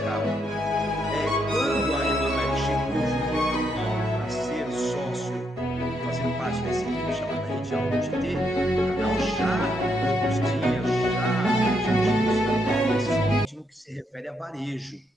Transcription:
Already playing: double bass section G#1, cello section G#2
0.02 viola section G#3 E4, violin section B4 C#5
0.23 viola section E3 B3, violin section G#4 B4 E5
0.44 double bass section G#1, cello section G#2, violin section G#3 B4 G#5, viola section G#3 E4
0.56 violin section B3
0.65 violin section E4
0.76 violin section G#4
0.86 violin section E4
0.96 violin section B3
1.07 violin section G#3 B5
1.17 violin section B3
1.27 violin section E4 C#6
1.37 violin section G#4
1.47 violin section E4 D#6
1.58 violin section B3
1.68 double bass section C#2, cello section C#3, violin section G#3 C#5 E6
1.80 violin section C#4
1.90 violin section E4
2.00 violin section G#4
2.11 violin section E4
2.21 violin section C#4
2.31 violin section G#3 C#6
2.40 violin section C#4
2.50 violin section E4 G#5
2.60 violin section G#4
2.71 violin section E4
2.80 violin section C#4
2.91 double bass section B1, cello section B2, viola section D#3 D#4, violin section G#4 D#5 G#5
3.34 violin section C#6
3.54 violin section B5
3.77 double bass section A1, cello section A2, viola section F#3 E4, violin section A4 C#5 F#5
3.99 violin section E5
4.21 double bass section B1, cello section B2, viola section F#3 B3, violin section F#4 B4 E5
4.66 viola section F#3 B3, violin section F#4 B4 D#5
5.57 double bass section E1, cello section B2, viola section B3 G#4, violin section B3 E5
5.79 cello section E3, viola section B3 G#4, violin section E4 E5
6.01 double bass section E1, viola section B3 G#4, violin section E5
6.22 viola section B3 G#4, violin section E5
6.43 double bass section E1, cello section G#3, viola section B3 G#4, violin section G#4 E5
6.64 cello section F#3, viola section B3 G#4, violin section F#4 E5
6.85 double bass section G#1, cello section E3, viola section B3 G#4, violin section E4 E5
7.07 cello section D#3, viola section B3 G#4, violin section D#4 E5
7.27 double bass section G#1, cello section E3, viola section B3 G#4, violin section E4 E5
7.49 cello section C#3, viola section B3 G#4, violin section C#4 E5
7.69 double bass section G#1, cello section B2, violin section B3 E5, viola section B3 G#4
7.91 cello section D#3, viola section B3 G#4, violin section D#4 E5
8.13 double bass section F#1, cello section C#3, violin section C#4 C#5, viola section C#4 A4
8.35 cello section F#3, viola section C#4 A4, violin section F#4 C#5
8.56 double bass section F#1, viola section C#4 A4, violin section C#5
8.77 viola section C#4 A4, violin section C#5
8.97 double bass section F#1, cello section A3, viola section C#4 A4, violin section A4 C#5
9.19 cello section G#3, viola section C#4 A4, violin section G#4 C#5
9.39 double bass section A1, cello section F#3, viola section C#4 F#4, violin section F#4 C#5
9.59 cello section E3, viola section C#4 F#4, violin section E4 C#5
9.80 double bass section A1, cello section F#3, viola section C#4 F#4, violin section F#4 C#5
10.02 viola section C#4 F#4, violin section C#5
10.21 double bass section A1, cello section C#3, violin section C#4 C#5, viola section C#4 F#4
10.42 cello section E3, viola section C#4 F#4, violin section E4 C#5
10.62 double bass section B1, cello section D#3, viola section B3 F#4, violin section D#4 D#5
10.83 cello section F#3, viola section B3 F#4, violin section F#4 D#5
11.03 double bass section B1, viola section B3 F#4, violin section D#5
11.23 viola section B3 F#4, violin section D#5
11.44 double bass section B1, cello section A3, viola section B3 F#4, violin section A4 D#5
11.64 cello section G#3, viola section B3 F#4, violin section G#4 D#5
11.85 double bass section A1, cello section F#3, viola section B3 F#4, violin section F#4 D#5
12.06 cello section A3, viola section B3 F#4, violin section A4 D#5
12.26 double bass section A1, viola section B3 F#4, violin section D#5
12.47 viola section B3 F#4, violin section D#5
12.67 double bass section A1, viola section B3 F#4, cello section C#4, violin section C#5 D#5
12.87 cello section B3, viola section B3 F#4, violin section B4 D#5
13.08 double bass section G#1, cello section E3, viola section B3 E4, violin section E4 E5
13.29 cello section G#3, viola section B3 E4, violin section G#4 E5

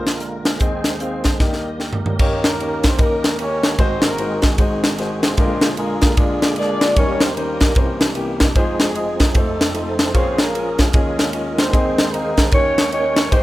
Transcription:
Already playing: grand piano A#1 A#2, tonewheel organ D3 G#3 A#3 F4 A#4
0.07 snare, closed hi-hat
0.20 grand piano D5 A#5, closed hi-hat
0.45 grand piano C5 G#5, snare, closed hi-hat
0.59 grand piano D#2 D#3 C4 D#4 G#4 D#5, tonewheel organ D#3 G#3 C4 G#4 C5, kick, closed hi-hat
0.84 snare, closed hi-hat
1.00 grand piano C4 D#4 G#4 F5, closed hi-hat
1.24 kick, snare, closed hi-hat
1.39 grand piano D#2 D#3 A#3 D#4 G4 D#5, tonewheel organ G3 A#3 G4 A#4, kick, snare
1.53 snare
1.80 grand piano A#4 G5, snare
1.93 floor tom
2.05 grand piano C#5 A#5, floor tom
2.18 grand piano D#2 D#3 A#3 D#4 G4 C#5, tonewheel organ D#3 A#3 C#4 G4 A#4, horn section A#3 C#4 G4 A#4, kick, crash
2.44 horn section A#3 C#4 G4 A#4, snare, ride
2.59 grand piano A#3 D#4 G4 C#5, ride
2.83 horn section C4 C5, kick, snare, ride
2.98 grand piano A#3 D#4 G4 D#5, horn section A#3 C#4 G4 A#4, kick, ride
3.24 snare, ride
3.39 grand piano A#3 D#4 G4 C#5, horn section C#4 G4 A#4 C#5, ride
3.63 snare, ride
3.78 grand piano G#1 G#2 G#3 D#4 F#4 C5, tonewheel organ G#3 C4 F#4 G#4, horn section C4 D#4 F#4 C5, kick, ride
4.02 horn section A#3 D#4 F#4 A#4, snare, ride
4.18 grand piano G#3 D#4 F#4 C5, ride
4.42 horn section G#3 G#4, kick, snare, ride
4.58 grand piano G#3 D#4 F#4 C5, horn section G#3 C4 D#4 G#4, kick, ride
4.84 snare, ride
4.98 grand piano G#3 D#4 F#4 C5, ride
5.23 horn section C4 F4 G#4 C5, snare, ride
5.37 grand piano A#1 A#2 G#3 D4 F4 A#4, tonewheel organ D3 A#3 F4 G#4, kick, ride
5.61 snare, ride
5.77 grand piano G#3 D4 F4 G#4, horn section A#3 D4 F4 A#4, ride
6.01 kick, snare, ride
6.17 grand piano G#3 D4 F4 A#4, horn section D4 F4 G#4 D5, kick, ride
6.42 snare, ride
6.56 grand piano G#3 D4 F4 A#4, horn section D4 F4 G#4 D5, ride
6.81 snare, ride
6.95 grand piano D#2 D#3 G3 C#4 A#4, tonewheel organ D#3 G3 D#4 G4, horn section C#4 G4 A#4 C#5, kick, ride
6.99 grand piano D#4
7.20 horn section C4 C5, snare, ride
7.35 grand piano G3 C#4 D#4 C5, horn section A#3 C#4 G4 A#4, ride
7.60 kick, snare, ride
7.75 grand piano C2 C3 A#3 C#4 E4 C5, tonewheel organ C3 E3, kick, ride
8.01 snare, ride
8.15 grand piano A#3 C#4 E4 G4, ride
8.40 kick, snare, ride
8.55 grand piano F1 F2 G#3 D#4 F4 C5, tonewheel organ F3 G#3 C4 D#4 G#4, horn section G#3 C4 D#4 G#4, kick, ride
8.80 horn section G#3 C4 D#4 G#4, snare, ride
8.95 grand piano G#3 D#4 F4 D#5, ride
9.20 horn section A#3 A#4, kick, snare, ride
9.34 grand piano F1 F2 A3 D#4 F4 C5, horn section A3 C4 D#4 A4, tonewheel organ A3 D#4 A4, kick, ride
9.61 snare, ride
9.73 grand piano A3 D#4 F4 D#5, horn section C4 D#4 A4 C5, ride
9.99 snare, ride
10.14 grand piano A#1 A#2 A#3 F4 G#4 C#5, tonewheel organ F3 A#3 C#4 G#4 A#4, horn section C4 F4 G#4 C5, kick, ride
10.38 horn section A#3 C#4 F4 A#4, snare, ride
10.54 grand piano A#3 F4 G#4 A#4, ride
10.78 horn section G#3 G#4, kick, snare, ride
10.93 grand piano D#2 D#3 C#4 F4 G#4 D#5, tonewheel organ D#3 G#3 F4, horn section G#3 C#4 F4 G#4, kick, ride
11.19 snare, ride
11.33 grand piano C#4 F4 G#4 D#5, ride
11.57 horn section C4 D#4 G#4 C5, snare, ride
11.73 grand piano D#2 D#3 C4 D#4 G#4 D#5, tonewheel organ C4 G#4 C5, kick, ride
11.98 snare, ride
12.10 horn section A#3 D#4 A#4, grand piano C4 D#4 G#4, ride
12.14 grand piano D#5
12.37 kick, snare, ride
12.51 grand piano D#2 D#3 A#3 D#4 G4 C#5, tonewheel organ A#3 C#4 C#5 G5, horn section C#4 G4 A#4 C#5, kick, ride
12.78 snare, ride
12.92 grand piano A#3 D#4 G4 D#5, horn section C#4 G4 A#4 C#5, ride
13.16 snare, ride
13.32 grand piano G#1 G#2 G#3 D#4 G4 C5, tonewheel organ G#3 C4 C5, horn section C4 D#4 G4 C5, kick, ride

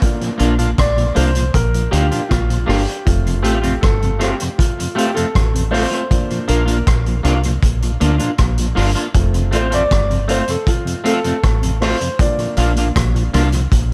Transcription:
0.02 grand piano A#3 D4 F4, kick, closed hi-hat
0.21 tonewheel organ A#2 F3, closed hi-hat
0.38 fingered electric bass A#1, clean electric guitar A#3 D4 F4, tonewheel organ A#3 D4 F4, closed hi-hat
0.59 tonewheel organ A#2 F3, clean electric guitar A#3 D4 F4, closed hi-hat
0.78 fingered electric bass A#1, grand piano D5, kick, cross-stick, closed hi-hat
0.97 tonewheel organ A#2 F3, closed hi-hat
1.15 fingered electric bass C2, clean electric guitar A#3 D4 F4, tonewheel organ A#3 D4 F4, grand piano C5, closed hi-hat
1.35 tonewheel organ A#2 F3, closed hi-hat
1.54 fingered electric bass A#1, grand piano A#4, kick, closed hi-hat
1.74 tonewheel organ A#2 F3, closed hi-hat
1.91 fingered electric bass D2, clean electric guitar A#3 D4 F4, tonewheel organ A#3 D4 F4, grand piano G4, closed hi-hat
2.11 tonewheel organ A#2 F3, clean electric guitar A#3 D4 F4, closed hi-hat
2.29 fingered electric bass A#1, grand piano F4, kick, cross-stick, closed hi-hat
2.50 tonewheel organ A#2 F3, closed hi-hat
2.66 fingered electric bass G1, clean electric guitar A#3 D4 F4, tonewheel organ A#3 D4 F4, grand piano G4, cross-stick, open hi-hat
2.88 closed hi-hat
3.05 fingered electric bass F1, grand piano A3 C4 F4, kick, closed hi-hat
3.26 tonewheel organ F2 C3, closed hi-hat
3.42 fingered electric bass A1, clean electric guitar A3 C4 F4, tonewheel organ A3 C4 F4, grand piano G4, closed hi-hat
3.62 tonewheel organ F2 C3, clean electric guitar A3 C4 F4, closed hi-hat
3.81 fingered electric bass G1, grand piano A4, kick, cross-stick, closed hi-hat
4.02 tonewheel organ F2 C3, closed hi-hat
4.19 clean electric guitar A3 C4 F4, tonewheel organ A3 C4 F4, grand piano G4, cross-stick, closed hi-hat
4.40 tonewheel organ F2 C3, closed hi-hat
4.58 grand piano F4, kick, closed hi-hat
4.80 tonewheel organ F2 C3, closed hi-hat
4.95 clean electric guitar A3 C4 F4, tonewheel organ A3 C4 F4, grand piano G4, closed hi-hat
5.14 tonewheel organ F2 C3, clean electric guitar A3 C4 F4, grand piano A4, closed hi-hat
5.35 fingered electric bass A1, kick, cross-stick, closed hi-hat
5.55 tonewheel organ F2 C3, closed hi-hat
5.71 clean electric guitar A3 C4 F4, tonewheel organ A3 C4 F4, grand piano C5, cross-stick, open hi-hat
5.90 clean electric guitar A3 C4 F4, closed hi-hat
6.10 grand piano A#3 D4 F4, kick, closed hi-hat
6.30 tonewheel organ A#2 F3, closed hi-hat
6.48 fingered electric bass A#1, clean electric guitar A#3 D4 F4, tonewheel organ A#3 D4 F4, grand piano A#4, closed hi-hat
6.66 tonewheel organ A#2, clean electric guitar A#3 D4 F4, closed hi-hat
6.70 tonewheel organ F3
6.87 fingered electric bass A#1, kick, cross-stick, closed hi-hat
7.06 tonewheel organ A#2 F3, closed hi-hat
7.23 fingered electric bass C2, clean electric guitar A#3 D4 F4, tonewheel organ A#3 D4 F4, cross-stick, closed hi-hat
7.43 tonewheel organ A#2 F3, closed hi-hat
7.63 fingered electric bass A#1, kick, closed hi-hat
7.82 tonewheel organ A#2 F3, closed hi-hat
8.00 fingered electric bass D2, clean electric guitar A#3 D4 F4, tonewheel organ A#3 D4 F4, closed hi-hat
8.18 tonewheel organ A#2 F3, clean electric guitar A#3 D4 F4, closed hi-hat
8.38 fingered electric bass A#1, kick, cross-stick, closed hi-hat
8.58 tonewheel organ A#2 F3, closed hi-hat
8.75 fingered electric bass G1, clean electric guitar A#3 D4 F4, tonewheel organ A#3 D4 F4, cross-stick, open hi-hat
8.95 clean electric guitar A#3 D4 F4, closed hi-hat
9.14 fingered electric bass F1, grand piano A3 C4 F4, kick, closed hi-hat
9.34 tonewheel organ F2 C3, closed hi-hat
9.51 fingered electric bass A1, clean electric guitar A3 C4 F4, tonewheel organ A3 C4 F4, closed hi-hat
9.55 grand piano C5
9.70 tonewheel organ F2 C3, clean electric guitar A3 C4 F4, grand piano D5, closed hi-hat
9.91 fingered electric bass G1, kick, cross-stick, closed hi-hat
10.10 tonewheel organ F2 C3, closed hi-hat
10.28 clean electric guitar A3 C4 F4, tonewheel organ A3 C4 F4, grand piano C5, closed hi-hat
10.48 tonewheel organ F2 C3, grand piano A4, closed hi-hat
10.67 grand piano F4, kick, closed hi-hat
10.85 tonewheel organ F2 C3, closed hi-hat
11.04 clean electric guitar A3 C4 F4, tonewheel organ A3 C4 F4, grand piano A4, closed hi-hat
11.24 tonewheel organ F2 C3, clean electric guitar A3 C4 F4, closed hi-hat
11.43 fingered electric bass A1, kick, cross-stick, closed hi-hat
11.62 tonewheel organ F2 C3, closed hi-hat
11.80 tonewheel organ A3 C4 F4, clean electric guitar A3 C4 F4, grand piano C5, cross-stick, open hi-hat
12.01 tonewheel organ F2 C3, closed hi-hat
12.19 grand piano A#3 D4 F4 D5, kick, closed hi-hat
12.38 tonewheel organ A#2 F3, closed hi-hat
12.56 fingered electric bass A#1, tonewheel organ A#3 D4 F4, clean electric guitar A#3 D4 F4, closed hi-hat
12.75 tonewheel organ A#2 F3, clean electric guitar A#3 D4 F4, closed hi-hat
12.96 fingered electric bass A#1, kick, cross-stick, closed hi-hat
13.14 tonewheel organ A#2 F3, closed hi-hat
13.33 fingered electric bass C2, tonewheel organ A#3 D4 F4, clean electric guitar A#3 D4 F4, cross-stick, closed hi-hat
13.52 tonewheel organ A#2 F3, closed hi-hat
13.72 fingered electric bass A#1, kick, closed hi-hat

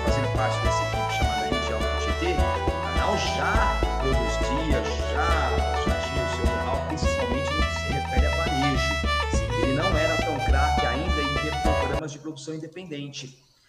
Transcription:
0.07 upright bass A1, bouzouki A2 E3 C#4 E4, fiddle C#5, bodhran
0.15 bodhran
0.23 bouzouki E3 C#4 E4, fiddle B4, bodhran
0.35 bouzouki A2 E3 C#4 E4, fiddle C#5, bodhran
0.52 bouzouki E3 C#4 E4, fiddle D5, bodhran
0.65 bouzouki A2 E3 C#4 E4, fiddle E5, bodhran
0.81 bouzouki E3 C#4 E4, bodhran
0.93 bouzouki A2 E3 C#4 E4, fiddle G5, bodhran
1.09 bouzouki C#4 E4, fiddle G5, bodhran
1.13 bouzouki E3
1.22 upright bass D2, bouzouki A2 D3 A3 F#4, fiddle F#5, bodhran
1.30 bodhran
1.38 bouzouki A3 F#4, bodhran
1.43 bouzouki D3
1.52 bouzouki A2 D3 A3 F#4, fiddle D5, bodhran
1.67 bouzouki A3 F#4, fiddle C#5, bodhran
1.72 bouzouki D3
1.80 bouzouki A2 D3 A3 F#4, fiddle D5, bodhran
1.97 bouzouki D3 A3 F#4, bodhran
2.08 bouzouki A2 D3 A3 F#4, fiddle E5, bodhran
2.24 bouzouki A3 F#4, fiddle F#5, bodhran
2.29 bouzouki D3
2.38 upright bass E2, bouzouki G2 E3 B3 G4, fiddle C#5, bodhran
2.47 bodhran
2.54 bouzouki E3 B3 G4, fiddle B4, bodhran
2.67 bouzouki G2 E3 B3 G4, fiddle C#5, bodhran
2.83 bouzouki E3 B3 G4, fiddle D5, bodhran
2.96 bouzouki G2 E3 B3 G4, fiddle E5, bodhran
3.12 bouzouki E3 B3 G4, bodhran
3.25 bouzouki G2 E3 B3 G4, fiddle G5, bodhran
3.42 bouzouki E3 B3 G4, fiddle G5, bodhran
3.54 upright bass A1, bouzouki A2 E3 C#4 E4, fiddle E5, bodhran
3.63 bodhran
3.70 bouzouki E3 C#4 E4, bodhran
3.83 bouzouki A2 E3 C#4 E4, fiddle F#5, bodhran
3.99 bouzouki E3 C#4 E4, fiddle D5, bodhran
4.12 bouzouki A2 E3 C#4 E4, fiddle E5, bodhran
4.29 bouzouki E3 C#4 E4, bodhran
4.41 bouzouki A2 E3 C#4 E4, fiddle C#5, bodhran
4.57 bouzouki C#4 E4, fiddle A4, bodhran
4.61 bouzouki E3
4.70 upright bass D2, bouzouki A2 D3 A3 F#4, fiddle C#5, bodhran
4.79 bodhran
4.84 bouzouki F#4, fiddle A4, bodhran
4.89 bouzouki D3 A3, fiddle B4
4.99 bouzouki A2 D3 A3 F#4, fiddle C#5, bodhran
5.15 bouzouki A3 F#4, fiddle D5, bodhran
5.20 bouzouki D3
5.29 bouzouki A2 D3 A3 F#4, fiddle E5, bodhran
5.45 bouzouki F#4, bodhran
5.49 bouzouki D3 A3
5.58 bouzouki A2 D3 A3 F#4, fiddle F#5, bodhran
5.74 bouzouki D3 A3 F#4, fiddle D5, bodhran
5.86 upright bass E2, bouzouki G2 E3, fiddle E5, bodhran
5.90 bouzouki B3 F#4
5.96 bodhran
6.03 bouzouki E3 B3 F#4, bodhran
6.16 bouzouki G2 E3 B3 F#4, bodhran
6.33 bouzouki E3 B3 F#4, bodhran
6.44 bouzouki G2 E3 B3 F#4, bodhran
6.60 bouzouki E3 B3 F#4, bodhran
6.73 bouzouki G2 E3 B3 F#4, bodhran
6.89 bouzouki E3 B3 F#4, bodhran
7.02 upright bass E2, fiddle C#5, bodhran
7.12 bodhran
7.19 fiddle B4, bodhran
7.31 fiddle C#5, bodhran
7.48 fiddle D5, bodhran
7.59 fiddle E5, bodhran
7.76 bodhran
7.90 fiddle G5, bodhran
8.05 fiddle G5, bodhran
8.17 upright bass D2, fiddle E5, bodhran
8.25 bodhran
8.33 bodhran
8.46 fiddle F#5, bodhran
8.62 fiddle D5, bodhran
8.75 fiddle E5, bodhran
8.91 bodhran
9.04 fiddle D5, bodhran
9.20 fiddle A4, bodhran
9.33 upright bass A1, fiddle C#5, bodhran
9.42 bodhran
9.50 fiddle B4, bodhran
9.63 fiddle C#5, bodhran
9.80 fiddle D5, bodhran
9.92 fiddle E5, bodhran
10.08 bodhran
10.19 fiddle G5, bodhran
10.36 fiddle G5, bodhran
10.48 upright bass D2, fiddle F#5, bodhran
10.58 bodhran
10.65 bodhran
10.77 fiddle D5, bodhran
10.94 fiddle C#5, bodhran
11.07 fiddle D5, bodhran
11.25 bodhran
11.36 fiddle E5, bodhran
11.52 fiddle F#5, bodhran
11.64 upright bass E2, bouzouki G2 E3 B3 G4, fiddle C#5, bodhran
11.74 bodhran
11.80 bouzouki B3 G4, fiddle B4, bodhran
11.85 bouzouki E3
11.93 bouzouki G2 E3 B3 G4, fiddle C#5, bodhran

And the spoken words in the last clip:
fazendo parte dessa equipe chamada Rede Alto Tietê, o canal já produzia, já, já tinha o seu know-how, principalmente no que se refere a varejo. Sim. Ele não era tão craque ainda em ter programas de produção independente.